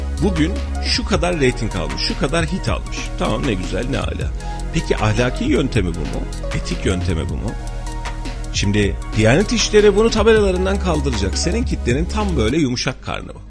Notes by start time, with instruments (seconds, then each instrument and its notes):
Already playing: sub bass C#2, supersaw synth C#4 G#4 B4 D#5 F#5
0.17 sub bass C#2, supersaw synth C#4 G#4 B4 D#5 A#5, open hi-hat
0.23 closed hi-hat
0.28 synth pluck C#5
0.36 sub bass C#2, supersaw synth C#4 G#4 B4 D#5 F#5, clap, closed hi-hat
0.47 synth pluck C#5
0.56 synth pluck C#5, snare, closed hi-hat
0.66 sub bass C#2, supersaw synth C#4 G#4 B4 D#5 F#5
0.75 synth pluck F#5, closed hi-hat
0.86 snare
0.94 sub bass C#2, supersaw synth C#4 B4 A#5, synth pluck A#5, kick, closed hi-hat
1.05 synth pluck A#5
1.13 sub bass D#1, supersaw synth D#4 A#4 C#5 F5 F#5, kick, closed hi-hat
1.33 synth pluck G#5, closed hi-hat
1.43 sub bass D#1, supersaw synth D#4 A#4 C#5 F5 F#5
1.52 closed hi-hat
1.71 sub bass D#1, supersaw synth D#4 A#4 C#5 F5 F#5, synth pluck A#5, open hi-hat
1.76 closed hi-hat
1.90 sub bass D#1, supersaw synth D#4 A#4 C#5 F5 F#5, synth pluck A#5, clap, closed hi-hat
2.10 snare, closed hi-hat
2.20 sub bass D#1, supersaw synth D#4 A#4 C#5 F5 F#5
2.29 closed hi-hat
2.39 kick
2.48 sub bass D#1, supersaw synth D#4 A#4 C#5 F5 F#5, synth pluck A#5, closed hi-hat
2.59 synth pluck A#5
2.67 sub bass D#1, supersaw synth D#4 A#4 C#5 F5 F#5, kick, closed hi-hat
2.86 synth pluck C#6, closed hi-hat
2.97 sub bass D#1, supersaw synth D#4 A#4 C#5 F5 F#5, snare
3.06 closed hi-hat
3.25 sub bass D#1, supersaw synth D#4 A#4 C#5 F5 F#5, synth pluck C#6, open hi-hat
3.30 closed hi-hat
3.36 synth pluck C#6
3.44 sub bass D#1, supersaw synth D#4 A#4 C#5 F5 F#5, clap, closed hi-hat
3.63 snare, closed hi-hat
3.74 sub bass D#1, supersaw synth D#4 A#4 C#5 F5 F#5
3.83 closed hi-hat
3.93 snare
4.02 sub bass D#2, supersaw synth D#4 A#4 C#5 F#5, kick, closed hi-hat
4.21 sub bass F1, supersaw synth F3 D#4 G#4 B4 F5, kick, closed hi-hat
4.40 synth pluck G#5, closed hi-hat
4.51 sub bass F1, supersaw synth F3 D#4 G#4 B4 F5
4.60 closed hi-hat
4.79 sub bass F1, supersaw synth F3 D#4 G#4 B4 A#5, synth pluck A#5, open hi-hat
4.84 closed hi-hat
4.98 sub bass F1, supersaw synth F3 D#4 G#4 B4 F5, synth pluck A#5, clap, closed hi-hat
5.17 synth pluck F5, snare, closed hi-hat
5.28 sub bass F1, supersaw synth F3 D#4 G#4 B4 F5, synth pluck D#5
5.36 synth pluck D#5, closed hi-hat
5.47 kick
5.56 sub bass F1, supersaw synth F3 D#4 G#4 B4 F5, closed hi-hat
5.75 sub bass F1, supersaw synth F3 D#4 G#4 B4 F5, kick, closed hi-hat
5.94 closed hi-hat
6.05 sub bass F1, supersaw synth F3 D#4 G#4 B4 F5, snare
6.13 closed hi-hat
6.33 sub bass F1, supersaw synth F3 D#4 G#4 B4 A#5, open hi-hat
6.38 closed hi-hat
6.43 synth pluck C#5
6.52 sub bass F1, supersaw synth F3 D#4 G#4 B4 F5, clap, closed hi-hat
6.63 synth pluck C#5
6.71 synth pluck C#5, snare, closed hi-hat
6.82 sub bass F2, supersaw synth F3 D#4 G#4 B4 F5
6.90 synth pluck F5, closed hi-hat
7.01 snare
7.09 sub bass F2, supersaw synth F3 D#4 G#4 B4 A#5, synth pluck A#5, kick, closed hi-hat
7.20 synth pluck A#5
7.29 sub bass D#1, supersaw synth D#4 A#4 C#5 F5 F#5, kick, closed hi-hat
7.48 synth pluck G#5, closed hi-hat
7.59 sub bass D#1, supersaw synth D#4 A#4 C#5 F5 F#5
7.67 closed hi-hat
7.86 sub bass D#1, supersaw synth D#4 A#4 C#5 F5 F#5, synth pluck A#5, open hi-hat
7.92 closed hi-hat
8.06 sub bass D#1, supersaw synth D#4 A#4 C#5 F5 F#5, synth pluck A#5, clap, closed hi-hat
8.25 snare, closed hi-hat
8.35 sub bass D#1, supersaw synth D#4 A#4 C#5 F5 F#5
8.44 closed hi-hat
8.55 kick
8.63 sub bass D#1, supersaw synth D#4 A#4 C#5 F5 F#5, synth pluck A#5, closed hi-hat
8.74 synth pluck A#5
8.83 sub bass D#1, supersaw synth D#4 C#5 F5 F#5, kick, closed hi-hat
9.02 synth pluck C#6, closed hi-hat
9.12 sub bass D#1, supersaw synth D#4 A#4 C#5 F5 F#5, snare
9.21 closed hi-hat
9.40 sub bass D#1, supersaw synth D#4 A#4 C#5 F5 F#5, synth pluck C#6, open hi-hat
9.46 closed hi-hat
9.51 synth pluck C#6
9.60 sub bass D#1, supersaw synth D#4 A#4 C#5 F5 F#5, clap, closed hi-hat
9.79 snare, closed hi-hat
9.89 sub bass D#1, supersaw synth D#4 A#4 C#5 F5 F#5
9.98 closed hi-hat
10.09 snare
10.17 sub bass C#2, supersaw synth C#4 G#4 B4 D#5, kick, closed hi-hat
10.37 sub bass C#2, supersaw synth C#4 G#4 B4 D#5 F#5, kick, closed hi-hat
10.56 synth pluck G#5, closed hi-hat
10.66 sub bass C#2, supersaw synth C#4 G#4 B4 D#5 F#5
10.75 closed hi-hat
10.94 sub bass C#2, supersaw synth C#4 G#4 B4 D#5 A#5, synth pluck A#5, open hi-hat
11.00 closed hi-hat
11.13 sub bass C#2, supersaw synth C#4 G#4 B4 D#5 F#5, synth pluck A#5, clap, closed hi-hat
11.33 synth pluck F#5, snare, closed hi-hat
11.43 sub bass C#2, supersaw synth C#4 G#4 B4 D#5 F#5, synth pluck D#5
11.52 synth pluck D#5, closed hi-hat
11.62 kick
11.71 sub bass C#2, supersaw synth C#4 G#4 B4 D#5 F#5, closed hi-hat
11.90 sub bass C#2, supersaw synth C#4 G#4 B4 F#5, kick, closed hi-hat
12.10 closed hi-hat
12.20 sub bass C#2, supersaw synth C#4 G#4 B4 D#5 F#5, snare
12.29 closed hi-hat
12.48 sub bass C#2, supersaw synth C#4 G#4 B4 D#5 A#5, open hi-hat